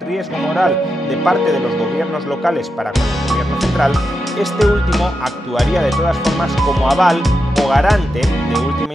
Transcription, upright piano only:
0.64 1.27 C#5 medium
1.31 2.92 A#4 medium
3.30 3.91 C#6 medium
3.96 4.57 D#6 medium
4.61 4.91 F6 medium
4.93 5.23 D#6 medium
5.92 6.54 C#6 medium
6.58 8.19 B5 medium
8.54 8.86 C#6 medium

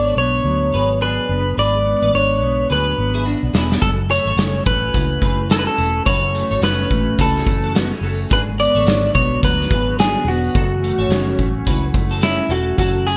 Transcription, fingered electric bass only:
0.00 0.11 G#1 medium
0.16 0.39 B1 medium
0.44 0.74 D2 medium
0.72 1.18 G#1 medium
1.29 1.52 F#1 medium
1.57 1.93 G#1 loud
2.02 2.11 A1 medium
2.14 2.42 G#1 medium
2.42 2.64 B1 loud
2.70 2.93 D2 medium
2.98 3.34 G#1 medium
3.43 3.52 B1 loud
3.53 3.76 E1 medium
3.81 4.18 F#1 loud
4.25 4.35 G#1 medium
4.36 4.59 F#1 loud
4.66 4.88 A1 medium
4.94 5.16 C#2 medium
5.21 5.67 F#1 medium
5.78 6.01 E1 medium
6.06 6.42 F#1 medium
6.51 6.60 G#1 loud
6.61 6.84 F#1 loud
6.91 7.13 A1 medium
7.19 7.41 C#2 medium
7.46 7.91 F#1 medium
8.01 8.24 F#1 medium
8.31 8.67 G#1 medium
8.75 8.84 A1 medium
8.85 9.08 G#1 medium
9.15 9.37 B1 medium
9.43 9.65 D2 medium
9.70 10.15 G#1 medium
10.25 10.48 E1 medium
10.55 10.91 F#1 loud
10.98 11.08 G#1 medium
11.09 11.32 F#1 loud
11.39 11.61 A1 medium
11.66 11.89 C#2 loud
11.94 12.39 F#1 medium
12.49 12.72 E1 medium
12.78 13.14 F#1 medium

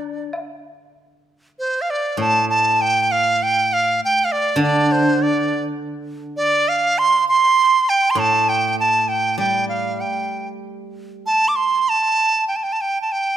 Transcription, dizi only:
0.00 0.35 D5 loud
1.59 1.83 C5 medium
1.81 1.92 F5 medium
1.90 2.20 D5 medium
2.20 2.48 A5 medium
2.49 2.83 A5 medium
2.81 3.02 G5 medium
3.02 3.13 G5 medium
3.12 3.44 F5 medium
3.43 3.75 G5 medium
3.73 4.01 F5 medium
4.05 4.26 G5 medium
4.25 4.33 F5 medium
4.32 4.60 D5 medium
4.63 4.93 D5 medium
4.92 5.24 C5 medium
5.22 5.64 D5 medium
6.37 6.70 D5 medium
6.68 7.00 F5 medium
6.98 7.27 C6 medium
7.28 7.91 C6 medium
7.89 8.12 G5 medium
8.11 8.21 C6 medium
8.20 8.50 A5 medium
8.49 8.78 G5 medium
8.80 9.02 A5 medium
9.02 9.10 A5 medium
9.08 9.39 G5 medium
9.39 9.67 G5 medium
9.69 10.02 F5 medium
10.01 10.48 G5 soft
11.26 11.50 A5 medium
11.48 11.57 D6 medium
11.56 11.90 C6 medium
11.89 12.47 A5 medium
12.48 12.58 G5 medium
12.56 12.65 A5 medium
12.63 12.74 G5 medium
12.72 12.83 A5 medium
12.81 13.01 G5 medium
13.02 13.13 A5 medium
13.12 13.37 G5 medium

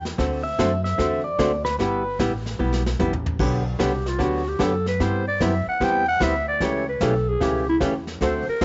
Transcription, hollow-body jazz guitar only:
0.18 0.41 D3 medium
0.18 0.41 A3 medium
0.18 0.41 C4 medium
0.18 0.41 F#4 medium
0.18 0.41 A4 medium
0.59 0.71 D3 medium
0.59 0.71 A3 medium
0.59 0.71 C4 medium
0.59 0.71 F#4 medium
0.59 0.71 A4 medium
0.98 1.21 D3 medium
0.98 1.21 A3 medium
0.98 1.21 C4 medium
0.98 1.21 F#4 medium
0.98 1.21 A4 medium
1.39 1.51 D3 medium
1.39 1.51 A3 medium
1.39 1.51 C4 medium
1.39 1.51 F#4 medium
1.39 1.51 A4 medium
1.80 2.02 G3 medium
1.80 2.02 B3 medium
1.80 2.02 E4 medium
1.80 2.02 G4 medium
2.20 2.31 G3 medium
2.20 2.31 B3 medium
2.20 2.32 E4 medium
2.20 2.32 G4 medium
2.59 2.82 G3 medium
2.59 2.82 B3 medium
2.59 2.82 E4 medium
2.59 2.82 G4 medium
3.00 3.12 G3 medium
3.00 3.11 B3 medium
3.00 3.12 E4 medium
3.00 3.12 G4 medium
3.40 3.62 D3 medium
3.40 3.62 F#3 medium
3.40 3.62 B3 medium
3.40 3.62 D4 medium
3.40 3.62 G4 medium
3.79 3.91 D3 medium
3.79 3.91 F#3 medium
3.79 3.92 B3 medium
3.79 3.92 D4 medium
3.79 3.92 G4 medium
4.19 4.42 D3 medium
4.19 4.42 F#3 medium
4.19 4.42 B3 medium
4.19 4.42 D4 medium
4.19 4.42 G4 medium
4.59 4.71 D3 medium
4.59 4.71 F#3 medium
4.59 4.72 B3 medium
4.59 4.72 D4 medium
4.59 4.72 G4 medium
5.00 5.23 C3 medium
5.00 5.23 G3 medium
5.00 5.23 B3 medium
5.00 5.23 E4 medium
5.00 5.23 G4 medium
5.41 5.52 C3 medium
5.41 5.52 G3 medium
5.41 5.53 B3 medium
5.41 5.53 E4 medium
5.41 5.53 G4 medium
5.81 6.03 C3 medium
5.81 6.03 G3 medium
5.81 6.03 B3 medium
5.81 6.03 E4 medium
5.81 6.04 G4 medium
6.20 6.32 C3 medium
6.20 6.33 G3 medium
6.20 6.33 B3 medium
6.20 6.33 E4 medium
6.20 6.33 G4 medium
6.61 6.83 C#3 medium
6.61 6.83 E3 medium
6.61 6.84 A3 medium
6.61 6.84 C#4 medium
6.61 6.84 G4 medium
7.01 7.13 C#3 medium
7.01 7.13 E3 medium
7.01 7.13 A3 medium
7.01 7.13 C#4 medium
7.01 7.13 G4 medium
7.41 7.63 C#3 medium
7.41 7.64 E3 medium
7.41 7.64 A3 medium
7.41 7.64 C#4 medium
7.41 7.64 G4 medium
7.80 7.93 C#3 medium
7.80 7.93 E3 medium
7.80 7.93 A3 medium
7.80 7.93 C#4 medium
7.80 7.93 G4 medium
8.21 8.44 D3 medium
8.21 8.44 A3 medium
8.21 8.44 C4 medium
8.21 8.44 F#4 medium
8.21 8.44 A4 medium
8.61 8.65 D3 medium
8.61 8.65 A3 medium
8.61 8.65 C4 medium

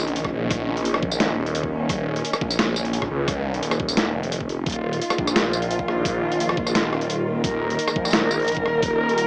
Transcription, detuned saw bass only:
0.00 0.32 A#1 medium
0.33 1.36 A#1 loud
1.38 1.88 D#1 loud
1.89 2.23 D#1 loud
2.41 3.09 A#1 medium
3.11 3.61 C#2 loud
3.62 4.13 D#1 loud
4.15 4.65 F1 medium
4.66 5.00 D#1 loud
5.19 5.87 A#1 loud
5.88 6.91 A#1 medium
6.92 7.43 D#1 loud
7.44 7.77 D#1 loud
7.96 8.64 A#1 medium
8.65 9.26 D#1 medium

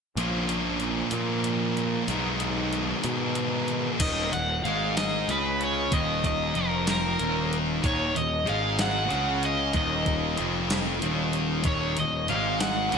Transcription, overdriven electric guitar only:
4.01 4.30 D#5 medium
4.33 4.62 F#5 medium
4.64 4.94 F5 medium
4.98 5.30 D#5 medium
5.31 5.62 B4 medium
5.64 5.92 C#5 medium
5.93 6.25 D#5 medium
6.27 6.58 D#5 medium
6.56 6.86 A#4 medium
6.91 7.57 A#4 medium
7.86 8.17 C#5 medium
8.17 8.49 D#5 medium
8.49 8.78 F5 medium
8.81 9.45 F#5 medium
9.46 9.74 D#5 medium
9.77 10.44 D#5 medium
11.67 11.96 C#5 medium
12.00 12.29 D#5 medium
12.30 12.61 F5 medium
12.61 12.98 F#5 loud

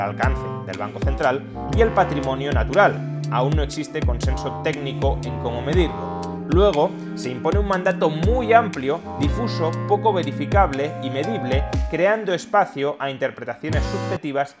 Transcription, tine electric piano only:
0.00 1.67 A2 medium
0.00 1.69 G3 medium
0.00 1.71 C4 medium
0.00 1.72 B4 medium
1.69 4.67 D3 medium
1.69 4.68 C4 medium
1.75 4.70 E4 medium
1.75 4.72 F4 medium
4.71 5.72 D3 medium
4.71 5.73 C4 soft
4.71 5.74 E4 soft
4.76 5.74 F4 medium
5.69 9.17 F3 medium
5.69 9.19 D#4 medium
5.75 9.20 G4 medium
5.75 9.22 G#4 medium
9.19 11.67 A#2 medium
9.19 11.69 G#3 medium
9.25 11.70 C#4 medium
9.25 10.73 C5 medium
10.74 11.21 C5 medium
10.74 11.21 F5 medium
11.24 11.51 C#5 medium
11.24 11.51 G5 medium
11.53 12.00 D#5 medium
11.53 12.00 G#5 medium
13.69 14.17 A2 medium
13.69 14.17 G3 medium
13.75 14.17 C4 medium
13.75 13.83 A#4 medium
13.85 14.17 B4 medium

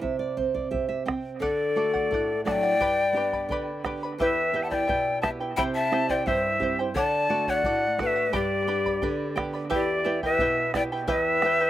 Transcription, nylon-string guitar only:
0.01 1.37 C3 medium
0.01 0.19 E5 medium
0.19 0.36 D5 medium
0.37 0.71 C4 soft
0.37 0.53 C5 medium
0.55 0.71 D5 soft
0.71 1.05 G4 medium
0.71 0.87 E5 medium
0.89 1.05 E5 medium
1.06 1.40 C4 soft
1.06 1.39 G5 medium
1.40 2.08 D3 medium
1.76 2.31 A3 soft
1.76 2.32 D4 soft
1.76 2.32 F#4 soft
2.11 2.78 A2 medium
2.45 2.74 F#3 soft
2.45 2.73 A3 soft
2.45 2.73 D4 soft
2.80 3.47 G2 medium
3.13 3.69 B3 soft
3.13 3.69 D4 soft
3.13 3.70 G4 soft
3.49 4.16 D3 medium
3.84 4.12 B3 soft
3.84 4.12 D4 soft
3.84 4.12 G4 soft
4.18 4.86 E2 medium
4.53 5.09 B3 soft
4.53 5.09 E4 soft
4.53 5.09 G4 soft
4.89 5.55 B2 medium
5.23 5.51 B3 soft
5.23 5.51 E4 soft
5.23 5.51 G4 soft
5.57 6.24 C3 medium
5.92 6.47 C4 soft
5.92 6.47 E4 soft
5.92 6.47 G4 soft
6.26 6.93 G2 medium
6.59 6.88 C4 soft
6.59 6.88 E4 soft
6.59 6.88 G4 soft
6.94 7.62 D3 medium
7.29 7.85 A3 soft
7.29 7.84 D4 soft
7.29 7.85 F#4 medium
7.65 8.31 A2 medium
7.98 8.26 A3 soft
7.98 8.26 D4 soft
7.98 8.27 F#4 soft
8.33 9.00 G2 medium
8.67 9.23 B3 soft
8.67 9.23 D4 soft
8.67 9.23 G4 soft
9.03 9.69 D3 medium
9.36 9.64 B3 soft
9.36 9.64 D4 soft
9.36 9.64 G4 soft
9.71 10.38 E2 medium
10.06 10.61 B3 soft
10.06 10.61 E4 soft
10.06 10.61 G4 medium
10.40 11.07 B2 medium
10.74 11.02 B3 soft
10.74 11.02 E4 soft
10.74 11.02 G4 soft
11.09 11.69 E2 medium
11.42 11.69 B3 soft
11.42 11.69 E4 soft
11.42 11.69 G4 soft

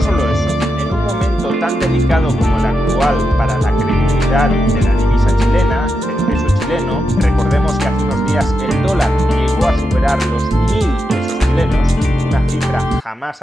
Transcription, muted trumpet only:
0.01 0.87 D5 loud
0.92 1.77 F4 loud
2.42 2.74 A4 loud
2.73 3.02 D5 loud
3.02 3.58 C5 loud
3.62 4.24 A4 loud
4.22 4.69 G4 medium
4.83 6.05 A#4 loud
6.03 6.64 C5 loud
6.63 7.09 A#4 medium
7.22 7.83 G4 loud
7.81 8.13 A4 medium
8.11 8.42 A#4 medium
8.41 8.73 A4 loud
8.71 9.01 G4 medium
9.01 9.57 A4 loud
9.62 9.75 D5 loud
9.92 10.48 C5 loud
10.52 10.83 A4 loud
10.82 11.14 G4 loud
11.12 11.44 F4 medium
11.43 11.89 A4 medium
12.63 13.01 G4 loud

